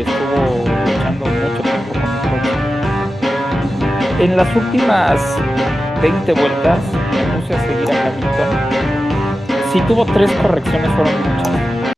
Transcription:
0.06 C#3 C#4, snare, open hi-hat
0.36 F2 F3, kick
0.46 G2, open hi-hat
0.57 G2
0.66 G2 G3, kick
0.86 G2, snare, open hi-hat
0.96 F2 F3, kick
1.06 muted overdriven electric guitar stroke
1.25 A#2 A#3, kick, open hi-hat
1.55 muted overdriven electric guitar stroke
1.64 C3 C4, snare, open hi-hat
1.76 G2
1.94 C#3 C#4, kick
2.05 open hi-hat
2.24 C3 C4, kick
2.43 snare, open hi-hat
2.53 D3 D4, kick
2.83 G2 G3, kick, open hi-hat
3.03 G2
3.22 C#3 C#4, snare, open hi-hat
3.51 F2 F3, kick
3.61 G2, open hi-hat
3.71 G2
3.81 G2 G3, kick
4.00 G2, snare, open hi-hat
4.10 F2 F3, kick
4.20 muted overdriven electric guitar stroke
4.39 A#2 A#3, kick, open hi-hat
4.69 muted overdriven electric guitar stroke
4.78 C3 C4, snare, open hi-hat
4.89 G2
5.08 C#3 C#4, kick
5.18 open hi-hat
5.37 C3 C4, kick
5.57 snare, open hi-hat
5.67 D3 D4, kick
5.96 G2 G3, kick, open hi-hat
6.17 G2
6.35 C#3 C#4, snare, open hi-hat
6.65 F2 F3, kick
6.74 G2, open hi-hat
6.85 G2
6.94 G2 G3, kick
7.12 G2, snare, open hi-hat
7.23 F2 F3, kick
7.35 muted overdriven electric guitar stroke
7.53 A#2 A#3, kick, open hi-hat
7.83 muted overdriven electric guitar stroke
7.91 C3 C4, snare, open hi-hat
8.04 G2
8.22 C#3 C#4, kick
8.32 open hi-hat
8.52 C3 C4, kick
8.71 snare, open hi-hat
8.81 D3 D4, kick
9.10 G2 G3, kick, open hi-hat
9.30 G2
9.49 C#3 C#4, snare, open hi-hat
9.78 F2 F3, kick
9.88 G2, open hi-hat
9.98 G2
10.07 G2 G3, kick
10.27 G2, snare, open hi-hat
10.36 F2 F3, kick
10.46 muted overdriven electric guitar stroke
10.66 A#2 A#3, kick, open hi-hat
10.85 G2 G3, kick
11.05 snare, open hi-hat
11.23 F2 F3, kick
11.44 open hi-hat
11.54 A#2 A#3, kick
11.82 C3 C4, snare

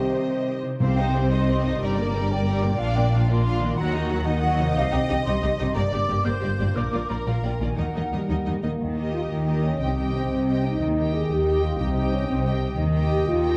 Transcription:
Already playing: C3 D#3 G3 D#4 G4 C5 D#5 G5
0.12 C5
0.29 D#5
0.46 G4
0.62 C3 D#4
0.67 D#4
0.71 G4
0.75 C5 F5
0.80 C2 C3 C4 G4 C5
0.97 D#4 C5 D#5 G5
1.15 C4 G4 C5
1.30 D#4 C5 D#5 C6
1.46 C4 G4 C5
1.62 G2 D#4 C5 D#5
1.67 D4
1.71 G4
1.76 A#4 D5
1.80 G1 G2 G3 G4 D5 A#5
1.94 D5
1.98 A#3 A#4
2.12 G3 A#4
2.16 G4
2.30 A#3 A#4 D5 G5
2.45 G3 G4 A#4
2.61 A#2 A#3 A#4 D5
2.65 D4
2.70 F4
2.74 A#4 F5
2.79 A#1 A#2 D4 F4 D5 F5
2.95 A#3 D4 D5 G5
3.12 D4 F4 F5
3.28 A#3 D4 F4 D5 C6
3.46 D4 F4 F5
3.60 D#3 A#3 D4 D5
3.64 D#4
3.69 F#4
3.73 A#4
3.77 D#2 D#3 F#3 F#4 F#5 A#5
3.94 A#3 D#4 D#5
4.09 F#3 F#4 F#5
4.25 A#3 D#4 D#5 F#5
4.41 F#3 F#4 F#5
4.58 C3 A#3 D#4 D#5
4.63 D#4
4.67 G4
4.72 D#5 F5
4.76 C2 C3 D#4 G4
4.92 C2 C3 D#4 G4 D#5 G5
5.09 C2 C3 D#4 G4 D#5
5.25 C2 C3 D#4 G4 D#5 C6
5.41 C2 C3 D#4 G4 D#5
5.57 C2 G2 C3 D#4 G4 D#5
5.61 D4
5.66 G4
5.70 A#4 D5
5.75 G1 G2 A#3 G4 D5 A#5
5.91 G1 G2 A#3 G4 D5 D6
6.08 G1 G2 A#3 G4 D5
6.24 G1 G2 A#3 G4 C5 D5 G6
6.40 G1 G2 A#3 G4 D5
6.57 G1 G2 A#2 A#3 G4 D5
6.62 D4
6.67 F4
6.71 A#3 A#4
6.75 A#1 A#2 F4 A#4 D5 D6
6.92 A#1 A#2 A#3 F4 D5
7.09 A#1 A#2 A#3 F4 D5 A#5
7.26 A#1 A#2 A#3 F4 D5 F5
7.42 A#1 A#2 A#3 F4 D5 G5
7.59 A#1 A#2 D#3 A#3 F4 D5 G#5
7.64 D#4
7.69 F#4
7.73 D#3 A#3 D#4 A#4
7.78 D#2 D#5 F#5
7.94 D#2 D#3 A#3 D#4 D#5
8.12 D#2 D#3 G3 A#3 D#4 D#5
8.29 D#2 D#3 A#3 D#4 D#5
8.46 D#2 D#3 A#3 D#4 D#5
8.62 D#2 D#3 A#3 D#4 D#5
8.80 D#2 D#3 D#5 G5
8.96 D#4 G4 A#4 D#5
9.13 F4 G4
9.30 D#2 D#3 D#4 D#5
9.45 G4 A#4 D#5 G5
9.63 C#4 D#5
9.79 C2 C3 C4 D#5 G5
9.83 G4
9.97 D#4 G4 D#5 G5
10.14 C4 G4
10.30 C2 C3 D#5
10.47 G4 D#5 G5
10.63 D#4 D#5
10.79 D#2 D#3 D#5 G5
10.96 D#4 G4 D#5 G5
11.13 G4 G#4
11.29 D#2 D#3 G4 D#5
11.46 G4 D#5 G5
11.62 F4 D#5
11.77 C2 C3 D#4 G4 D#5 G5
11.95 D#4 G4 D#5 G5
12.11 C#4 G4
12.27 C2 C3 C4 D#5
12.44 G4 D#5 G5
12.60 D#5
12.77 D#2 D#3 D#5 G5
12.93 D#4 G4 D#5 G5
13.10 G4
13.26 D#2 D#3 F4 D#5
13.42 G4 D#5 G5

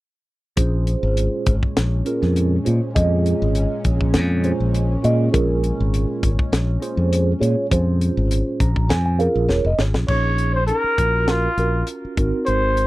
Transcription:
0.57 A#1 A#2 G#3 C#4 F4 G#4 C5, kick, closed hi-hat
0.87 closed hi-hat
1.03 G#1
1.17 closed hi-hat
1.46 G#1, kick, closed hi-hat
1.63 kick
1.77 A#1, snare, closed hi-hat
2.05 C#4 F4 G#4 A#4, closed hi-hat
2.22 F2, snare
2.36 closed hi-hat
2.64 A#2 C#4 F4 G#4 C5, closed hi-hat
2.94 F2 C#4 F4 G#4 D#5, kick, closed hi-hat
3.26 closed hi-hat
3.42 G#1
3.55 closed hi-hat
3.84 A#1, kick, closed hi-hat
4.01 kick
4.14 F2, snare, closed hi-hat
4.43 C#4 F4 G#4 C5, closed hi-hat
4.60 A#1
4.74 closed hi-hat
5.03 A#2 C#4 F4 G#4 D#5, closed hi-hat
5.31 A#1 C#4 F4 G#4 A#4, kick, closed hi-hat
5.64 closed hi-hat
5.80 G#1
5.94 closed hi-hat
6.23 G#1, kick, closed hi-hat
6.39 kick
6.52 A#1, snare, closed hi-hat
6.80 C#4 F4 G#4 C5, closed hi-hat
6.97 F2
7.13 closed hi-hat
7.40 A#2 C#4 F4 G#4 C#5, closed hi-hat
7.70 F2 C#4 F4 G#4 C5, kick, closed hi-hat
8.01 closed hi-hat
8.17 G#1
8.31 closed hi-hat
8.60 A#1 A#5, kick, closed hi-hat
8.76 kick
8.89 F2 G#5, snare, closed hi-hat
9.06 G#5
9.19 C#4 F4 G#4 A#4 F5, closed hi-hat
9.35 A#1
9.48 D#1 C#5, snare
9.65 F1 D#5
9.79 G#1 C#4 F4 G#4 C#5, snare
9.94 A#1, snare
10.08 A#1 C#4 D#4 G#4 C#5, kick, crash
10.38 closed hi-hat
10.54 C5
10.67 C#4 D#4 G#4 A#4, closed hi-hat
10.84 muted fingered electric bass stroke
10.98 A#1 C#4 F4 F#4 A#4, kick, closed hi-hat
11.28 F4, snare, closed hi-hat
11.57 A#1 C#4 F4 F#4 A#4, closed hi-hat
11.87 closed hi-hat
12.05 muted fingered electric bass stroke
12.17 G#1 C4 D#4 F#4 A#4, kick, closed hi-hat
12.46 G#1 C5, closed hi-hat
12.77 closed hi-hat

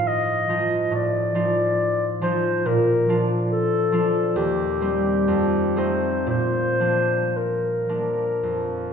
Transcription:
Already playing: A2 F3 D#4 F4
0.07 D#5
0.49 F3 D#4 F4
0.91 A2
0.95 D5
1.34 F3 D#4 F4
2.21 F3 D#4 F4 C5
2.66 A#2 A#4
3.09 F3 D4 F4
3.51 A4
3.92 F3 D4 F4
4.36 D#2 G4
4.81 G3 C4 D#4
5.28 F2
5.76 A3 C4 D#4 C5
6.27 A#2 C5
6.80 F3 A#3 D4
7.37 A#4
7.89 F3 A#3 D4
8.43 F2

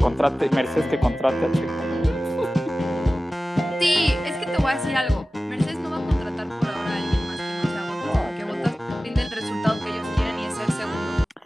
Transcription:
0.00 C2 C3 E3 A#3 C#4, kick, closed hi-hat
0.13 muted clean electric guitar stroke
0.26 muted clean electric guitar stroke, closed hi-hat
0.39 C3, muted clean electric guitar stroke
0.51 A#2 C5 E5, muted clean electric guitar stroke, snare, closed hi-hat
0.65 E2
0.77 C3 E3 A#3 C#4 C5 E5, closed hi-hat
0.89 E3 A#3 C#4
1.02 C3 E3 A#3 C#4 C5 E5, kick, closed hi-hat
1.16 muted clean electric guitar stroke
1.28 E2 E4 C5, muted clean electric guitar stroke, closed hi-hat
1.53 C3 E3 A#3 C#4 E4 C5, snare, closed hi-hat
1.67 E2, muted clean electric guitar stroke
1.79 E4 C5, muted clean electric guitar stroke, closed hi-hat
1.91 E3 A#3 C#4
2.03 F2 D#3 G#3 C4 C5, kick, closed hi-hat
2.17 muted clean electric guitar stroke
2.30 muted clean electric guitar stroke, closed hi-hat
2.42 A#2, muted clean electric guitar stroke
2.55 C3, muted clean electric guitar stroke, snare, closed hi-hat
2.68 F2
2.79 F2 D#3 G#3 C4, closed hi-hat
2.92 D#3 G#3 C4
3.05 F2 D#3 G#3 C4, kick, closed hi-hat
3.18 muted clean electric guitar stroke
3.31 F3, muted clean electric guitar stroke, closed hi-hat
3.56 F2 D#3 G#3 C4 F5, snare, closed hi-hat
3.70 C5, muted clean electric guitar stroke
3.82 D#5, muted clean electric guitar stroke, closed hi-hat
3.95 G#2 D#3 G#3 C4 F5
4.08 F2 D#3 F3 G#3 C4 C5, kick, closed hi-hat
4.21 D#5, muted clean electric guitar stroke
4.33 F5, muted clean electric guitar stroke, closed hi-hat
4.46 F3 C5, muted clean electric guitar stroke
4.58 D#3 D#5, muted clean electric guitar stroke, kick, snare, closed hi-hat
4.72 A#2
4.83 F2 D#3 G#3 C4 D#5, closed hi-hat
4.96 D#3 G#3 C4
5.08 F2 D#3 G#3 C4, kick, closed hi-hat
5.23 muted clean electric guitar stroke
5.34 G#2, muted clean electric guitar stroke, closed hi-hat
5.59 F2 D#3 G#3 C4, snare, closed hi-hat
5.72 F2, muted clean electric guitar stroke
5.84 muted clean electric guitar stroke, closed hi-hat
5.96 D#3 G#3 C4
6.09 F2 D#3 G#3 C4, kick, ride
6.23 muted clean electric guitar stroke
6.34 muted clean electric guitar stroke, ride
6.48 A#2, muted clean electric guitar stroke
6.61 C3 D#5, muted clean electric guitar stroke, snare, ride
6.75 F2
6.86 F2 D#3 G#3 C4 G#5, ride
6.98 D#3 G#3 C4
7.11 F2 D#3 G#3 C4, kick, ride
7.25 muted clean electric guitar stroke
7.37 F3, muted clean electric guitar stroke, ride
7.63 F2 D#3 G#3 C4 F5, snare, ride
7.76 muted clean electric guitar stroke
7.88 C5, muted clean electric guitar stroke, ride
8.01 G#2 D#3 G#3 C4
8.13 F2 D#3 F3 G#3 C4, kick, ride
8.27 muted clean electric guitar stroke
8.38 muted clean electric guitar stroke, ride
8.52 F3, muted clean electric guitar stroke
8.64 D#3, muted clean electric guitar stroke, snare, ride
8.79 A#2
8.89 F2 D#3 G#3 C4, ride
9.02 D#3 G#3 C4
9.15 F2 D#3 G#3 C4 G#5, kick, ride
9.28 muted clean electric guitar stroke
9.40 G#2, muted clean electric guitar stroke, ride
9.50 A#5
9.65 F2 D#3 G#3 C4 G#5, snare, ride
9.79 F2, muted clean electric guitar stroke
9.86 D#5
9.92 muted clean electric guitar stroke, ride
10.03 G#3 C4 C5
10.07 D#3
10.17 F2 D#3 G#3 C4, kick, ride
10.21 D#5
10.30 muted clean electric guitar stroke
10.37 C5
10.43 muted clean electric guitar stroke, ride
10.53 A#2 G#4, muted clean electric guitar stroke
10.68 C3 F4, muted clean electric guitar stroke, snare, ride
10.82 F2 F4
10.93 F2 D#3 G#3 C4, ride
11.07 D#3 G#3 C4
11.18 F2 D#3 G#3 C4, kick, ride

